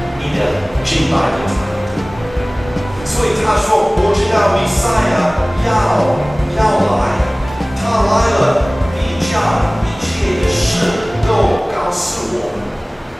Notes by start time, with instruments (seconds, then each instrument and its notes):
Already playing: picked electric bass C2, overdriven electric guitar F3 A3 C4 F4, analog synth lead F5
0.14 overdriven electric guitar F3 A3 C4 F4
0.34 overdriven electric guitar F3 A3 C4 F4, snare, open hi-hat
0.53 picked electric bass G2, overdriven electric guitar F3 A3 C4 F4
0.74 picked electric bass C2, overdriven electric guitar C3 E3 G3 C4 G4, kick, open hi-hat
0.80 analog synth lead C5
0.95 overdriven electric guitar C3 E3 G3 C4 G4, analog synth lead B4, kick
1.04 picked electric bass E2
1.14 picked electric bass C2, overdriven electric guitar C3 E3 G3 C4, snare, open hi-hat
1.18 overdriven electric guitar G4
1.35 overdriven electric guitar C3 E3 G3 C4 G4, analog synth lead B4
1.45 picked electric bass G2, analog synth lead C5
1.55 overdriven electric guitar C3 E3 G3 C4 G4, kick, open hi-hat
1.75 overdriven electric guitar C3 E3 G3 C4 G4
1.95 overdriven electric guitar C3 E3 G3 C4 G4, analog synth lead A4, snare, open hi-hat
2.15 picked electric bass A1, overdriven electric guitar C3 E3 G3 C4 G4, analog synth lead B4
2.36 picked electric bass G1, overdriven electric guitar G2 D3 G3 B3 D4 G4, clean electric guitar A3 B4, kick, open hi-hat
2.56 overdriven electric guitar G2 D3 G3 B3 D4 G4, clean electric guitar A3 B4, kick
2.66 picked electric bass B1
2.76 picked electric bass G1, overdriven electric guitar G2 D3 G3 B3 D4 G4, clean electric guitar A3 B4, snare, open hi-hat
2.96 overdriven electric guitar G2 D3 G3 B3 D4 G4, clean electric guitar A3 B4
3.05 picked electric bass D2
3.16 overdriven electric guitar G2 D3 G3 B3 D4 G4, clean electric guitar A3 B4, kick, open hi-hat
3.36 overdriven electric guitar G2 D3 G3 B3 D4 G4, clean electric guitar A3 B4
3.57 kick, crash
3.95 overdriven electric guitar F2 C3 F3 A3 C4 F4, picked electric bass F2, analog synth lead C5, kick, crash
4.15 overdriven electric guitar F2 C3 F3 A3 C4 F4, analog synth lead A5, kick
4.35 overdriven electric guitar F2 C3 F3 A3 C4 F4, analog synth lead G5, snare, open hi-hat
4.47 picked electric bass F2
4.55 picked electric bass C2, overdriven electric guitar F2 C3 F3 A3 C4 F4, analog synth lead F5
4.75 overdriven electric guitar F2 C3 F3 A3 C4 F4, analog synth lead D5, kick, open hi-hat
4.96 overdriven electric guitar F2 C3 F3 A3 C4 F4, picked electric bass A2, kick
5.16 overdriven electric guitar F2 C3 F3 A3 C4 F4, picked electric bass F3, snare, open hi-hat
5.36 overdriven electric guitar F2 C3 F3 A3 C4 F4, picked electric bass F2, analog synth lead C5, kick
5.57 overdriven electric guitar F2 C3 F3 A3 C4 F4, picked electric bass A2, kick, open hi-hat
5.78 overdriven electric guitar F2 C3 F3 A3 C4 F4, kick
5.98 overdriven electric guitar F2 C3 F3 A3 C4 F4, snare, open hi-hat
6.08 picked electric bass A2
6.16 picked electric bass D2, overdriven electric guitar F2 C3 F3 A3 C4
6.21 overdriven electric guitar F4
6.39 overdriven electric guitar F2 C3 F3 A3 C4 F4, kick, open hi-hat
6.58 picked electric bass D2, overdriven electric guitar F2 C3 F3 A3 C4 F4, kick
6.78 overdriven electric guitar F2 C3 F3 A3 C4 F4, picked electric bass G2, snare, open hi-hat
6.99 overdriven electric guitar F2 C3 F3 A3 C4 F4, kick
7.19 picked electric bass C2, overdriven electric guitar C3 E3 G3 C4 E4, analog synth lead C5, kick, open hi-hat
7.40 overdriven electric guitar C3 E3 G3 C4 E4, analog synth lead A5, kick
7.60 overdriven electric guitar C3 E3 G3 C4 E4, analog synth lead G5, snare, open hi-hat
7.70 picked electric bass C2
7.80 picked electric bass G2, overdriven electric guitar C3 E3 G3 C4 E4, analog synth lead E5
8.00 overdriven electric guitar C3 E3 G3 C4 E4, analog synth lead D5, kick, open hi-hat
8.20 picked electric bass E2, overdriven electric guitar C3 E3 G3 C4, kick
8.24 overdriven electric guitar E4
8.40 picked electric bass C3, overdriven electric guitar C3 E3 G3 C4 E4, snare, open hi-hat
8.60 picked electric bass C2, overdriven electric guitar C3 E3 G3 C4 E4, analog synth lead C5, kick
8.81 picked electric bass E2, overdriven electric guitar C3 E3 G3 C4 E4, kick, open hi-hat
9.01 overdriven electric guitar C3 E3 G3 C4 E4, kick
9.22 overdriven electric guitar C3 E3 G3 C4 E4, snare, open hi-hat
9.31 picked electric bass E2
9.42 picked electric bass A1, overdriven electric guitar C3 E3 G3 C4 E4
9.60 overdriven electric guitar C3 E3 G3 C4 E4, kick, open hi-hat
9.82 picked electric bass A1, overdriven electric guitar C3 E3 G3 C4 E4, kick
10.02 picked electric bass E2, overdriven electric guitar C3 E3 G3 C4 E4, snare, open hi-hat
10.22 overdriven electric guitar C3 E3 G3 C4 E4, analog synth lead C5, kick
10.42 picked electric bass F2, overdriven electric guitar F2 C3 F3 A3 C4 F4, synth bell A4, kick, crash
10.54 picked electric bass A2
10.61 overdriven electric guitar F2 C3 F3 A3 C4 F4, analog synth lead E5, kick, snare, crash
10.74 picked electric bass F3
10.82 overdriven electric guitar F2 C3 F3 A3 C4 F4, snare, tambourine, crash
11.02 overdriven electric guitar F2 C3 F3 A3 C4 F4, analog synth lead F5, crash
11.15 picked electric bass A2
11.22 overdriven electric guitar F2 C3 F3 A3 C4 F4, analog synth lead E5, kick, crash
11.42 overdriven electric guitar F2 C3 F3 A3 C4 F4, picked electric bass F2, analog synth lead D5, kick, crash
11.52 snare